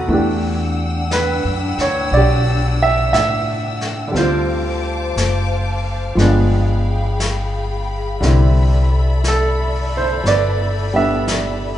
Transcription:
0.00 0.10 F#3 soft
0.00 0.10 A3 soft
0.00 0.12 D#4 medium
0.00 0.20 F#4 soft
0.00 0.11 A4 soft
0.00 0.11 B4 soft
0.00 0.11 C5 soft
0.06 1.40 E2 medium
0.06 4.13 E3 soft
0.06 4.14 A3 soft
0.06 4.09 D4 medium
0.06 4.09 F#5 medium
0.06 4.08 G5 medium
0.06 4.08 E6 medium
0.06 brush sweep soft
0.12 4.15 D4 soft
0.12 2.16 G4 soft
1.11 1.77 B4 medium
1.11 brush sweep soft
1.11 snare soft
1.11 hi-hat pedal medium
1.45 1.76 F#2 medium
1.78 2.09 D2 medium
1.78 2.14 C#5 medium
1.78 snare soft
2.11 3.09 B1 medium
2.11 2.77 D5 medium
2.11 brush sweep soft
2.17 4.13 G4 medium
2.83 3.12 E5 medium
3.12 4.10 A2 medium
3.12 4.17 E5 medium
3.12 brush sweep soft
3.12 snare soft
3.12 hi-hat pedal medium
3.81 snare soft
4.08 6.14 D3 soft
4.08 6.16 G3 soft
4.14 5.11 D2 medium
4.14 6.17 C4 soft
4.14 6.14 C5 medium
4.14 6.16 C5 medium
4.14 8.18 F5 medium
4.14 6.16 A5 medium
4.14 6.16 D6 medium
4.14 brush sweep soft
4.14 snare soft
4.18 6.19 F4 medium
5.16 6.13 F#1 medium
5.16 brush sweep soft
5.16 snare soft
5.16 hi-hat pedal soft
6.15 8.16 G1 medium
6.15 8.20 F3 medium
6.15 8.21 G#3 soft
6.15 8.22 B3 soft
6.15 8.19 G#4 medium
6.15 8.19 G5 medium
6.15 11.77 B5 medium
6.15 brush sweep soft
6.15 snare soft
6.20 8.22 D4 medium
7.20 brush sweep soft
7.20 snare soft
7.20 hi-hat pedal soft
8.19 10.20 C2 medium
8.19 11.77 D3 soft
8.19 10.92 G3 soft
8.19 11.77 A4 medium
8.19 11.77 D5 medium
8.19 11.77 E5 medium
8.19 brush sweep soft
8.19 snare soft
8.24 11.77 C4 soft
8.24 11.77 E4 soft
9.24 brush sweep soft
9.24 snare soft
9.24 hi-hat pedal soft
9.28 9.96 A4 medium
9.97 10.28 C5 medium
10.24 11.77 G1 medium
10.24 brush sweep soft
10.24 snare soft
10.28 11.77 B4 soft
10.28 10.91 D5 medium
10.93 11.77 G3 soft
10.93 11.77 B3 soft
10.93 11.77 D4 soft
10.93 11.77 E5 medium
11.28 brush sweep soft
11.28 snare soft
11.28 hi-hat pedal medium

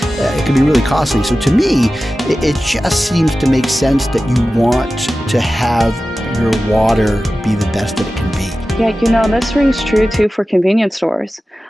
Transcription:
0.02 0.15 G#1 loud
0.02 5.77 C3 medium
0.02 5.77 D#3 medium
0.02 0.34 G#3 loud
0.02 5.77 G#3 medium
0.02 10.24 D#4 medium
0.02 0.96 G#4 loud
0.02 2.89 C5 medium
0.02 kick loud
0.02 closed hi-hat medium
0.02 crash loud
0.02 impact medium
0.20 0.33 G#1 medium
0.38 0.51 G#1 medium
0.38 0.70 C4 loud
0.38 closed hi-hat medium
0.57 0.70 G#1 medium
0.57 closed hi-hat medium
0.74 0.88 G#1 loud
0.74 0.87 D#4 medium
0.74 snare loud
0.74 closed hi-hat medium
0.93 1.06 G#1 medium
1.11 1.24 G#1 medium
1.11 2.05 G4 medium
1.11 1.32 G#4 medium
1.11 closed hi-hat medium
1.29 1.42 G#1 medium
1.29 closed hi-hat medium
1.47 1.60 G#1 loud
1.47 1.79 G#3 loud
1.47 kick loud
1.47 closed hi-hat medium
1.65 1.78 G#1 medium
1.83 1.96 G#2 loud
1.83 2.15 C4 loud
1.83 kick medium
1.83 closed hi-hat medium
2.01 2.14 G#1 medium
2.01 closed hi-hat medium
2.19 2.32 G#1 medium
2.19 2.32 D#4 medium
2.19 2.57 F4 medium
2.19 snare loud
2.19 closed hi-hat medium
2.38 2.50 D#1 medium
2.55 2.68 G#1 medium
2.55 2.77 G#4 medium
2.55 kick loud
2.55 open hi-hat medium
2.73 2.86 G#1 medium
2.73 closed hi-hat medium
2.91 3.05 G#1 loud
2.91 3.23 G#3 loud
2.91 3.29 G#4 medium
2.91 10.24 G5 medium
2.91 kick loud
2.91 closed hi-hat medium
3.10 3.23 G#1 medium
3.28 3.41 G#1 medium
3.28 3.59 C4 loud
3.28 closed hi-hat medium
3.46 3.59 G#1 medium
3.46 closed hi-hat medium
3.63 3.77 G#1 loud
3.63 3.77 D#4 medium
3.63 4.58 G4 medium
3.63 snare loud
3.63 closed hi-hat medium
3.82 3.95 G#1 medium
4.00 4.13 G#1 medium
4.00 4.21 G#4 medium
4.00 closed hi-hat medium
4.18 4.31 G#1 medium
4.18 closed hi-hat medium
4.36 4.49 G#1 loud
4.36 4.68 G#3 loud
4.36 kick loud
4.36 closed hi-hat medium
4.54 4.67 G#1 medium
4.72 4.85 G#1 loud
4.72 5.04 C4 loud
4.72 5.66 F4 medium
4.72 kick medium
4.72 closed hi-hat medium
4.91 5.03 G#1 medium
4.91 closed hi-hat medium
5.08 5.21 D#2 medium
5.08 5.21 D#4 medium
5.08 snare loud
5.08 closed hi-hat medium
5.27 5.39 G#2 medium
5.44 5.57 D#2 medium
5.44 5.66 G#4 medium
5.44 kick loud
5.44 open hi-hat medium
5.62 5.76 D#2 medium
5.62 closed hi-hat medium
5.80 5.94 D#1 loud
5.80 10.24 F3 medium
5.80 6.13 F3 loud
5.80 10.24 G3 medium
5.80 10.24 A#3 medium
5.80 6.75 A#4 loud
5.80 kick loud
5.80 closed hi-hat medium
5.98 6.12 D#1 medium
6.17 6.30 D#1 medium
6.17 6.49 G3 loud
6.17 closed hi-hat medium
6.35 6.48 D#1 medium
6.35 closed hi-hat medium
6.53 6.66 D#1 loud
6.53 6.66 A#3 medium
6.53 snare loud
6.53 closed hi-hat medium
6.71 6.84 D#1 medium
6.89 7.02 D#1 medium
6.89 7.10 D#4 medium
6.89 7.83 G4 loud
6.89 closed hi-hat medium
7.07 7.20 D#1 medium
7.07 closed hi-hat medium
7.25 7.38 D#1 loud
7.25 7.57 F3 loud
7.25 kick loud
7.25 closed hi-hat medium
7.43 7.56 D#1 medium
7.61 7.74 D#2 loud
7.61 7.93 G3 loud
7.61 kick medium
7.61 closed hi-hat medium
7.79 7.92 D#1 medium
7.79 closed hi-hat medium
7.97 8.11 D#1 loud
7.97 8.10 A#3 medium
7.97 8.35 G4 medium
7.97 snare loud
7.97 closed hi-hat medium
8.16 8.29 C#2 medium
8.33 8.47 D#1 medium
8.33 8.55 D#4 medium
8.33 kick loud
8.33 open hi-hat medium
8.52 8.65 D#1 medium
8.52 closed hi-hat soft
8.70 8.83 D#1 loud
8.70 9.02 F3 loud
8.70 9.07 G4 medium
8.70 kick loud
8.70 closed hi-hat medium
8.88 9.01 D#1 medium
9.06 9.19 D#1 medium
9.06 9.38 G3 loud
9.06 closed hi-hat medium
9.24 9.37 D#1 medium
9.24 snare soft
9.24 closed hi-hat medium
9.42 9.55 D#1 loud
9.42 9.55 A#3 medium
9.42 10.24 A#4 loud
9.42 snare loud
9.42 closed hi-hat medium
9.60 9.73 D#1 medium
9.78 9.91 D#1 loud
9.78 9.99 D#4 medium
9.78 closed hi-hat medium
9.96 10.09 D#1 medium
9.96 closed hi-hat medium
10.14 10.24 D#1 loud
10.14 10.24 F3 loud
10.14 kick loud
10.14 closed hi-hat medium

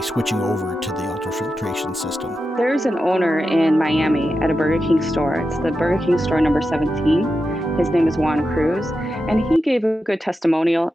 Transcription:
0.00 0.12 G4 medium
0.14 0.30 D4 medium
0.14 0.78 F#4 medium
0.33 0.56 B3 medium
0.70 0.85 C4 medium
0.89 1.12 D4 medium
0.89 1.52 A4 medium
1.26 1.49 E4 medium
1.64 1.86 D4 medium
1.64 1.86 F#4 medium
2.00 2.23 C4 medium
2.00 2.16 E4 medium
2.18 2.34 F#4 medium
2.37 2.60 B3 medium
2.37 2.53 G4 medium
2.55 2.71 A4 medium
2.74 2.97 A3 medium
2.74 2.90 G4 medium
2.93 3.09 F#4 medium
3.11 3.76 G3 medium
3.11 3.28 E4 medium
3.30 3.46 F#4 medium
3.49 3.65 G4 medium
3.68 3.84 A4 medium
3.86 4.03 C2 medium
3.86 4.03 C3 medium
3.86 5.16 A3 medium
3.86 5.16 E4 medium
4.05 4.22 B1 medium
4.05 4.22 B2 medium
4.24 4.48 A1 medium
4.24 4.48 A2 medium
4.62 4.85 G1 loud
4.62 4.85 G2 medium
4.99 5.23 F1 medium
4.99 5.23 F2 loud
5.37 5.61 E1 medium
5.37 5.61 E2 medium
5.37 5.54 B3 medium
5.37 5.61 G4 medium
5.56 5.73 C4 medium
5.75 5.98 A1 medium
5.75 5.98 A2 medium
5.75 5.91 D4 medium
5.75 5.98 A4 medium
5.94 6.10 C4 medium
6.12 6.29 G1 medium
6.12 6.29 G2 medium
6.12 6.77 B3 medium
6.12 6.77 B4 medium
6.31 6.54 E1 medium
6.31 6.54 E2 medium
6.69 6.85 F1 medium
6.69 6.85 F2 medium
6.87 7.11 G1 medium
6.87 7.11 G2 medium
6.87 7.52 D4 medium
6.87 7.11 G4 medium
7.25 7.48 A1 medium
7.25 7.48 A2 medium
7.25 7.41 F4 medium
7.44 8.25 G4 medium
7.63 7.86 G1 medium
7.63 7.86 G2 loud
7.63 7.87 B3 medium
8.01 8.24 F1 medium
8.01 8.24 F2 medium
8.01 8.17 A3 medium
8.20 8.36 B3 medium
8.38 8.62 E1 medium
8.38 8.62 E2 medium
8.38 8.55 C4 medium
8.38 8.62 A4 medium
8.57 8.74 D4 medium
8.76 9.00 D1 medium
8.76 9.00 D2 medium
8.76 8.93 C4 medium
8.76 9.00 B4 medium
8.95 9.11 B3 medium
9.13 9.56 C1 medium
9.13 9.56 C2 medium
9.13 9.30 A3 medium
9.13 9.56 C5 medium
9.33 9.50 B3 medium
9.53 9.56 C4 medium

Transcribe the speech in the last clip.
switching over to the ultrafiltration system. There's an owner in Miami at a Burger King store. It's the Burger King store number 17. His name is Juan Cruz, and he gave a good testimonial.